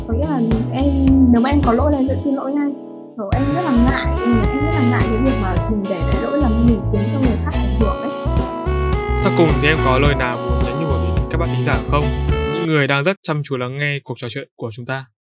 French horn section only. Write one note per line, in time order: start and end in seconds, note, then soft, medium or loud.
0.00 3.15 D3 medium
0.00 3.15 G#3 medium
0.00 3.15 B3 medium
0.00 3.15 E4 medium
3.32 7.49 C#3 medium
3.32 7.49 G#3 medium
3.32 12.25 A3 medium
3.32 7.49 E4 medium
7.52 12.25 E3 medium
7.52 12.25 B3 medium
7.52 12.65 F#4 medium
12.30 12.65 D3 medium
12.30 12.65 A3 medium
12.30 12.65 C#4 medium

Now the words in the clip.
Có nghĩa là em nếu mà em có lỗi là em sẽ xin lỗi ngay kiểu em ừ. rất là ngại ừ, em rất là ngại cái việc mà mình để lại lỗi làm hay ừ. mình khiến cho người khác ảnh hưởng ấy. Sau cùng thì em có lời nào muốn nhắn nhủ đến các bạn thính giả không? Những người đang rất chăm chú lắng nghe cuộc trò chuyện của chúng ta.